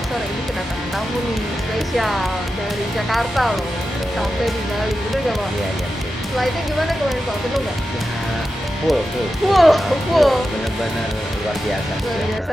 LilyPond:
<<
  \new Staff \with { instrumentName = "Distorted electric guitar" } { \clef bass \time 4/4 \key bes \major \tempo 4 = 136 <f, c f a c' f'>2 <f, c f a c' f'>2 | <bes, f bes d' f' bes'>2 <bes, f bes d' f' bes'>2 | <bes, f bes d' f' bes'>2 <bes, f bes d' f' bes'>2 | <ees, bes, ees g g'>2 <ees, bes, ees g g'>2 |
<ees, bes, ees g g'>2 <ees, bes, ees g g'>2 | <bes, f bes d' f' bes'>2 <bes, f bes d' f' bes'>2 | <d, a, d a f'>2 <d, a, d a f'>2 | }
  \new Staff \with { instrumentName = "Distorted electric guitar" } { \clef bass \time 4/4 \key bes \major <f, c f>4 <f, c f>8 <f, c f>8 <f, c f>4 <f, c f>8 <f, c f>8 | <bes, f bes>4 <bes, f bes>8 <bes, f bes>8 <bes, f bes>4 <bes, f bes>8 <bes, f bes>8 | <bes, f bes>4 <bes, f bes>8 <bes, f bes>8 <bes, f bes>4 <bes, f bes>8 <bes, f bes>8 | <ees, bes, ees>4 <ees, bes, ees>8 <ees, bes, ees>8 <ees, bes, ees>4 <ees, bes, ees>8 <ees, bes, ees>8 |
<ees, bes, ees>4 <ees, bes, ees>8 <ees, bes, ees>8 <ees, bes, ees>4 <ees, bes, ees>8 <ees, bes, ees>8 | <bes, f bes>4 <bes, f bes>8 <bes, f bes>8 <bes, f bes>4 <bes, f bes>8 <bes, f bes>8 | <d, a, d>4 <d, a, d>8 <d, a, d>8 <d, a, d>4 <d, a, d>8 <d, a, d>8 | }
  \new Staff \with { instrumentName = "Distorted electric guitar" } { \clef bass \time 4/4 \key bes \major <f, c f>4 <f, c f>8 <f, c f>8 <f, c f>4 <f, c f>8 <f, c f>8 | <bes, f bes>4 <bes, f bes>8 <bes, f bes>8 <bes, f bes>4 <bes, f bes>8 <bes, f bes>8 | <bes, f bes>4 <bes, f bes>8 <bes, f bes>8 <bes, f bes>4 <bes, f bes>8 <bes, f bes>8 | <ees, bes, ees>4 <ees, bes, ees>8 <ees, bes, ees>8 <ees, bes, ees>4 <ees, bes, ees>8 <ees, bes, ees>8 |
<ees, bes, ees>4 <ees, bes, ees>8 <ees, bes, ees>8 <ees, bes, ees>4 <ees, bes, ees>8 <ees, bes, ees>8 | <bes, f bes>4 <bes, f bes>8 <bes, f bes>8 <bes, f bes>4 <bes, f bes>8 <bes, f bes>8 | <d, a, d>4 <d, a, d>8 <d, a, d>8 <d, a, d>4 <d, a, d>8 <d, a, d>8 | }
  \new Staff \with { instrumentName = "Picked electric bass" } { \clef bass \time 4/4 \key bes \major f,,4 f,,8 f,,8 f,,8 f,,8 ees,8 f,,8 | bes,,8 bes,,8 bes,,8 bes,,8 bes,,4 bes,,8 bes,,8 | bes,,4 bes,,8 bes,,8 bes,,8 bes,,8 g,8 bes,,8 | ees,,8 ees,,8 ees,,8 ees,,8 ees,,4 ees,,8 ees,,8 |
ees,,4 ees,,8 ees,,8 ees,,8 ees,,8 c,8 c,8 | d,,8 d,,8 d,,8 d,,8 d,,4 d,,8 d,,8 | d,,4 d,,8 d,,8 d,,8 d,,8 c,8 d,,8 | }
  \new DrumStaff \with { instrumentName = "Drums" } \drummode { \time 4/4 <cymc bd>8 cymc8 <cymc bd>8 <cymc bd>8 <cymc sn>8 cymc8 <cymc bd>8 <cymc bd>8 | <cymc bd>8 cymc8 <cymc bd>8 <cymc bd>8 <cymc sn>8 cymc8 <cymc bd>8 <cymc bd>8 | <cymc bd>8 cymc8 <cymc bd>8 <cymc bd>8 <cymc sn>8 cymc8 <cymc bd>8 <cymc bd>8 | <cymc bd>8 cymc8 <cymc bd>8 <cymc bd>8 <cymc sn>8 cymc8 <cymc bd>8 <cymc bd>8 |
<cymc bd>8 cymc8 <cymc bd>8 <cymc bd>8 <cymc sn>8 cymc8 <cymc bd>8 <cymc bd>8 | <cymc bd>8 cymc8 <cymc bd>8 <cymc bd>8 <cymc sn>8 cymc8 <cymc bd>8 <cymc bd>8 | <cymc bd>8 cymc8 <cymc bd>8 <cymc bd>8 <cymc sn>8 cymc8 <bd sn>8 toml16 tomfh16 | }
>>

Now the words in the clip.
sore ini kedatangan tamu nih Ya. spesial dari Jakarta loh, Betul. sampai di Bali, bener gak Pak? Iya, iya betul. Flightnya gimana kemarin Pak? Penuh nggak? Ya, full, full, Full, full. Bener-bener luar biasa Luar juga. biasa